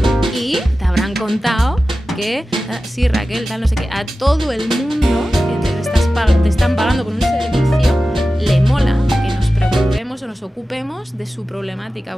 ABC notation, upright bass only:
X:1
M:4/4
L:1/8
Q:"Swing" 1/4=192
K:Eb
V:1 name="Upright bass" clef=bass
A,,, z6 z | z8 | z8 | z8 |
E,,2 F,,2 G,,2 E,,2 | D,,2 F,,2 G,,2 E,,2 | C,,2 D,,2 E,,2 C,,2 | B,,,2 A,,,2 =A,,,2 =B,,,2 |]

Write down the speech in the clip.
Y te habrán contado que, sí, Raquel, tal, no sé qué, a todo el mundo que te, estás, te están pagando por un servicio, le mola que nos preocupemos o nos ocupemos de su problemática.